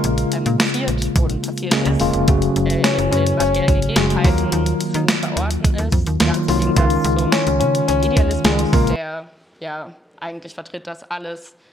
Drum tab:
HH |xxxxxxxxxxxxxxox|xxxxxxxxxxxxxxox|xxxxxxxxxxxxxxox|xxxxxxxxxxxxxxox|
SD |----o-------o---|----o-------o---|----o-------o---|----o-------o---|
BD |--------o-------|o---------o---o-|--------o-o-----|o---------o---o-|